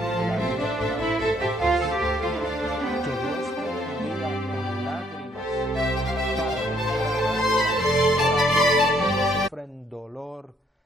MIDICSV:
0, 0, Header, 1, 6, 480
1, 0, Start_track
1, 0, Key_signature, 0, "major"
1, 0, Tempo, 404040
1, 467, Time_signature, 3, 2, 24, 8
1, 3354, Tempo, 420463
1, 6714, Tempo, 404585
1, 10074, Tempo, 420463
1, 11087, End_track
2, 0, Start_track
2, 0, Title_t, "Violin section"
2, 0, Program_c, 0, 48
2, 0, Note_on_c, 0, 81, 47
2, 202, Note_off_c, 0, 81, 0
2, 219, Note_on_c, 0, 77, 44
2, 450, Note_on_c, 0, 76, 50
2, 462, Note_off_c, 0, 77, 0
2, 678, Note_off_c, 0, 76, 0
2, 693, Note_on_c, 0, 76, 44
2, 923, Note_off_c, 0, 76, 0
2, 937, Note_on_c, 0, 76, 49
2, 1154, Note_off_c, 0, 76, 0
2, 1168, Note_on_c, 0, 76, 45
2, 1391, Note_off_c, 0, 76, 0
2, 1406, Note_on_c, 0, 76, 50
2, 1634, Note_off_c, 0, 76, 0
2, 1648, Note_on_c, 0, 76, 47
2, 1874, Note_on_c, 0, 77, 49
2, 1896, Note_off_c, 0, 76, 0
2, 2116, Note_off_c, 0, 77, 0
2, 2131, Note_on_c, 0, 77, 40
2, 2363, Note_off_c, 0, 77, 0
2, 2378, Note_on_c, 0, 77, 49
2, 2612, Note_off_c, 0, 77, 0
2, 2626, Note_on_c, 0, 77, 41
2, 2863, Note_off_c, 0, 77, 0
2, 2891, Note_on_c, 0, 77, 47
2, 3118, Note_off_c, 0, 77, 0
2, 3140, Note_on_c, 0, 77, 45
2, 3363, Note_off_c, 0, 77, 0
2, 3368, Note_on_c, 0, 79, 44
2, 4258, Note_off_c, 0, 79, 0
2, 4298, Note_on_c, 0, 77, 40
2, 4540, Note_off_c, 0, 77, 0
2, 4544, Note_on_c, 0, 76, 36
2, 4786, Note_off_c, 0, 76, 0
2, 4789, Note_on_c, 0, 74, 34
2, 5256, Note_off_c, 0, 74, 0
2, 5269, Note_on_c, 0, 74, 38
2, 5990, Note_off_c, 0, 74, 0
2, 6705, Note_on_c, 0, 76, 61
2, 6937, Note_off_c, 0, 76, 0
2, 6946, Note_on_c, 0, 79, 58
2, 6998, Note_off_c, 0, 79, 0
2, 7078, Note_on_c, 0, 77, 58
2, 7127, Note_off_c, 0, 77, 0
2, 7186, Note_on_c, 0, 76, 67
2, 7428, Note_on_c, 0, 79, 66
2, 7434, Note_off_c, 0, 76, 0
2, 7480, Note_off_c, 0, 79, 0
2, 7568, Note_on_c, 0, 77, 61
2, 7668, Note_on_c, 0, 76, 65
2, 7687, Note_off_c, 0, 77, 0
2, 7763, Note_off_c, 0, 76, 0
2, 7919, Note_on_c, 0, 81, 65
2, 8042, Note_off_c, 0, 81, 0
2, 8058, Note_on_c, 0, 77, 59
2, 8163, Note_on_c, 0, 79, 70
2, 8173, Note_off_c, 0, 77, 0
2, 8402, Note_off_c, 0, 79, 0
2, 8407, Note_on_c, 0, 81, 80
2, 8643, Note_off_c, 0, 81, 0
2, 8645, Note_on_c, 0, 84, 97
2, 8881, Note_on_c, 0, 83, 86
2, 8882, Note_off_c, 0, 84, 0
2, 9000, Note_off_c, 0, 83, 0
2, 9015, Note_on_c, 0, 81, 81
2, 9121, Note_on_c, 0, 84, 98
2, 9126, Note_off_c, 0, 81, 0
2, 9588, Note_on_c, 0, 81, 100
2, 9592, Note_off_c, 0, 84, 0
2, 9683, Note_off_c, 0, 81, 0
2, 9819, Note_on_c, 0, 83, 89
2, 9870, Note_off_c, 0, 83, 0
2, 9959, Note_on_c, 0, 84, 96
2, 10070, Note_on_c, 0, 83, 99
2, 10075, Note_off_c, 0, 84, 0
2, 10306, Note_on_c, 0, 81, 83
2, 10309, Note_off_c, 0, 83, 0
2, 10397, Note_off_c, 0, 81, 0
2, 10545, Note_on_c, 0, 79, 79
2, 11087, Note_off_c, 0, 79, 0
2, 11087, End_track
3, 0, Start_track
3, 0, Title_t, "Violin section"
3, 0, Program_c, 1, 48
3, 0, Note_on_c, 1, 72, 42
3, 206, Note_off_c, 1, 72, 0
3, 241, Note_on_c, 1, 69, 43
3, 453, Note_on_c, 1, 72, 52
3, 472, Note_off_c, 1, 69, 0
3, 674, Note_off_c, 1, 72, 0
3, 688, Note_on_c, 1, 72, 45
3, 925, Note_off_c, 1, 72, 0
3, 939, Note_on_c, 1, 72, 45
3, 1178, Note_off_c, 1, 72, 0
3, 1200, Note_on_c, 1, 72, 45
3, 1403, Note_off_c, 1, 72, 0
3, 1417, Note_on_c, 1, 72, 49
3, 1631, Note_off_c, 1, 72, 0
3, 1646, Note_on_c, 1, 72, 46
3, 1891, Note_off_c, 1, 72, 0
3, 1905, Note_on_c, 1, 72, 50
3, 2125, Note_off_c, 1, 72, 0
3, 2140, Note_on_c, 1, 72, 47
3, 2375, Note_off_c, 1, 72, 0
3, 2389, Note_on_c, 1, 72, 41
3, 2616, Note_off_c, 1, 72, 0
3, 2631, Note_on_c, 1, 72, 47
3, 2822, Note_off_c, 1, 72, 0
3, 2836, Note_on_c, 1, 72, 45
3, 3079, Note_off_c, 1, 72, 0
3, 3093, Note_on_c, 1, 72, 42
3, 3335, Note_off_c, 1, 72, 0
3, 3349, Note_on_c, 1, 72, 48
3, 4249, Note_off_c, 1, 72, 0
3, 4285, Note_on_c, 1, 72, 40
3, 4767, Note_off_c, 1, 72, 0
3, 4790, Note_on_c, 1, 67, 38
3, 5265, Note_off_c, 1, 67, 0
3, 5279, Note_on_c, 1, 67, 35
3, 5994, Note_off_c, 1, 67, 0
3, 6231, Note_on_c, 1, 67, 44
3, 6234, Note_on_c, 1, 72, 44
3, 6675, Note_off_c, 1, 67, 0
3, 6677, Note_off_c, 1, 72, 0
3, 6715, Note_on_c, 1, 72, 42
3, 6722, Note_on_c, 1, 67, 44
3, 7195, Note_off_c, 1, 67, 0
3, 7195, Note_off_c, 1, 72, 0
3, 7209, Note_on_c, 1, 67, 48
3, 7211, Note_on_c, 1, 72, 52
3, 7684, Note_off_c, 1, 67, 0
3, 7684, Note_off_c, 1, 72, 0
3, 7696, Note_on_c, 1, 72, 53
3, 7697, Note_on_c, 1, 69, 53
3, 8626, Note_off_c, 1, 72, 0
3, 8642, Note_off_c, 1, 69, 0
3, 8646, Note_on_c, 1, 72, 60
3, 8656, Note_on_c, 1, 69, 59
3, 9089, Note_off_c, 1, 69, 0
3, 9103, Note_on_c, 1, 69, 67
3, 9109, Note_on_c, 1, 74, 67
3, 9110, Note_off_c, 1, 72, 0
3, 9565, Note_off_c, 1, 69, 0
3, 9571, Note_off_c, 1, 74, 0
3, 9579, Note_on_c, 1, 69, 70
3, 9586, Note_on_c, 1, 74, 72
3, 10526, Note_off_c, 1, 69, 0
3, 10530, Note_off_c, 1, 74, 0
3, 10562, Note_on_c, 1, 72, 57
3, 10569, Note_on_c, 1, 67, 59
3, 11087, Note_off_c, 1, 67, 0
3, 11087, Note_off_c, 1, 72, 0
3, 11087, End_track
4, 0, Start_track
4, 0, Title_t, "Viola section"
4, 0, Program_c, 2, 48
4, 0, Note_on_c, 2, 65, 43
4, 210, Note_off_c, 2, 65, 0
4, 232, Note_on_c, 2, 69, 41
4, 453, Note_off_c, 2, 69, 0
4, 468, Note_on_c, 2, 69, 48
4, 692, Note_off_c, 2, 69, 0
4, 707, Note_on_c, 2, 69, 45
4, 921, Note_off_c, 2, 69, 0
4, 935, Note_on_c, 2, 69, 48
4, 1163, Note_off_c, 2, 69, 0
4, 1177, Note_on_c, 2, 69, 47
4, 1412, Note_off_c, 2, 69, 0
4, 1426, Note_on_c, 2, 69, 47
4, 1652, Note_off_c, 2, 69, 0
4, 1666, Note_on_c, 2, 69, 47
4, 1889, Note_off_c, 2, 69, 0
4, 1903, Note_on_c, 2, 69, 48
4, 2125, Note_off_c, 2, 69, 0
4, 2139, Note_on_c, 2, 69, 44
4, 2376, Note_off_c, 2, 69, 0
4, 2391, Note_on_c, 2, 69, 47
4, 2609, Note_off_c, 2, 69, 0
4, 2623, Note_on_c, 2, 69, 46
4, 2845, Note_off_c, 2, 69, 0
4, 2859, Note_on_c, 2, 69, 49
4, 3088, Note_off_c, 2, 69, 0
4, 3102, Note_on_c, 2, 69, 42
4, 3344, Note_off_c, 2, 69, 0
4, 3349, Note_on_c, 2, 67, 47
4, 4249, Note_off_c, 2, 67, 0
4, 4290, Note_on_c, 2, 69, 38
4, 4775, Note_on_c, 2, 67, 37
4, 4780, Note_off_c, 2, 69, 0
4, 5256, Note_off_c, 2, 67, 0
4, 5269, Note_on_c, 2, 67, 34
4, 5990, Note_off_c, 2, 67, 0
4, 6237, Note_on_c, 2, 69, 52
4, 6678, Note_off_c, 2, 69, 0
4, 6713, Note_on_c, 2, 67, 43
4, 7690, Note_off_c, 2, 67, 0
4, 7694, Note_on_c, 2, 72, 65
4, 9091, Note_off_c, 2, 72, 0
4, 9115, Note_on_c, 2, 69, 72
4, 9589, Note_off_c, 2, 69, 0
4, 9589, Note_on_c, 2, 74, 87
4, 10525, Note_off_c, 2, 74, 0
4, 10539, Note_on_c, 2, 74, 67
4, 11087, Note_off_c, 2, 74, 0
4, 11087, End_track
5, 0, Start_track
5, 0, Title_t, "Cello section"
5, 0, Program_c, 3, 48
5, 6, Note_on_c, 3, 53, 73
5, 473, Note_off_c, 3, 53, 0
5, 478, Note_on_c, 3, 60, 77
5, 711, Note_off_c, 3, 60, 0
5, 716, Note_on_c, 3, 62, 65
5, 1182, Note_off_c, 3, 62, 0
5, 1194, Note_on_c, 3, 64, 71
5, 1428, Note_off_c, 3, 64, 0
5, 1433, Note_on_c, 3, 69, 79
5, 1528, Note_off_c, 3, 69, 0
5, 1672, Note_on_c, 3, 67, 70
5, 1767, Note_off_c, 3, 67, 0
5, 1906, Note_on_c, 3, 65, 83
5, 2145, Note_off_c, 3, 65, 0
5, 2145, Note_on_c, 3, 69, 67
5, 2194, Note_off_c, 3, 69, 0
5, 2273, Note_on_c, 3, 67, 71
5, 2623, Note_off_c, 3, 67, 0
5, 2632, Note_on_c, 3, 65, 62
5, 2679, Note_off_c, 3, 65, 0
5, 2758, Note_on_c, 3, 64, 59
5, 2863, Note_on_c, 3, 62, 69
5, 2872, Note_off_c, 3, 64, 0
5, 3351, Note_off_c, 3, 62, 0
5, 3352, Note_on_c, 3, 59, 73
5, 3470, Note_off_c, 3, 59, 0
5, 3477, Note_on_c, 3, 57, 46
5, 3583, Note_on_c, 3, 59, 58
5, 3592, Note_off_c, 3, 57, 0
5, 3674, Note_off_c, 3, 59, 0
5, 3829, Note_on_c, 3, 62, 60
5, 3920, Note_off_c, 3, 62, 0
5, 4066, Note_on_c, 3, 60, 49
5, 4112, Note_off_c, 3, 60, 0
5, 4193, Note_on_c, 3, 62, 49
5, 4237, Note_off_c, 3, 62, 0
5, 4305, Note_on_c, 3, 60, 57
5, 4539, Note_off_c, 3, 60, 0
5, 4550, Note_on_c, 3, 59, 50
5, 4667, Note_off_c, 3, 59, 0
5, 4683, Note_on_c, 3, 57, 45
5, 4788, Note_on_c, 3, 60, 54
5, 4792, Note_off_c, 3, 57, 0
5, 5263, Note_off_c, 3, 60, 0
5, 5271, Note_on_c, 3, 59, 42
5, 5999, Note_off_c, 3, 59, 0
5, 6234, Note_on_c, 3, 48, 50
5, 7640, Note_off_c, 3, 48, 0
5, 7689, Note_on_c, 3, 45, 55
5, 9089, Note_off_c, 3, 45, 0
5, 9115, Note_on_c, 3, 41, 71
5, 10521, Note_off_c, 3, 41, 0
5, 10557, Note_on_c, 3, 43, 65
5, 11087, Note_off_c, 3, 43, 0
5, 11087, End_track
6, 0, Start_track
6, 0, Title_t, "Double bass section"
6, 0, Program_c, 4, 48
6, 0, Note_on_c, 4, 33, 49
6, 443, Note_off_c, 4, 33, 0
6, 476, Note_on_c, 4, 33, 54
6, 570, Note_off_c, 4, 33, 0
6, 714, Note_on_c, 4, 33, 52
6, 808, Note_off_c, 4, 33, 0
6, 955, Note_on_c, 4, 33, 53
6, 1049, Note_off_c, 4, 33, 0
6, 1190, Note_on_c, 4, 33, 55
6, 1285, Note_off_c, 4, 33, 0
6, 1430, Note_on_c, 4, 33, 52
6, 1525, Note_off_c, 4, 33, 0
6, 1680, Note_on_c, 4, 33, 51
6, 1775, Note_off_c, 4, 33, 0
6, 1912, Note_on_c, 4, 38, 61
6, 2007, Note_off_c, 4, 38, 0
6, 2157, Note_on_c, 4, 38, 53
6, 2252, Note_off_c, 4, 38, 0
6, 2393, Note_on_c, 4, 38, 54
6, 2488, Note_off_c, 4, 38, 0
6, 2633, Note_on_c, 4, 38, 53
6, 2728, Note_off_c, 4, 38, 0
6, 2869, Note_on_c, 4, 38, 48
6, 2965, Note_off_c, 4, 38, 0
6, 3105, Note_on_c, 4, 38, 51
6, 3200, Note_off_c, 4, 38, 0
6, 3353, Note_on_c, 4, 40, 50
6, 4251, Note_off_c, 4, 40, 0
6, 4309, Note_on_c, 4, 41, 41
6, 4780, Note_off_c, 4, 41, 0
6, 4788, Note_on_c, 4, 43, 39
6, 6007, Note_off_c, 4, 43, 0
6, 6242, Note_on_c, 4, 36, 50
6, 7644, Note_off_c, 4, 36, 0
6, 7698, Note_on_c, 4, 33, 57
6, 9093, Note_off_c, 4, 33, 0
6, 9130, Note_on_c, 4, 29, 71
6, 10529, Note_off_c, 4, 29, 0
6, 10567, Note_on_c, 4, 31, 60
6, 11087, Note_off_c, 4, 31, 0
6, 11087, End_track
0, 0, End_of_file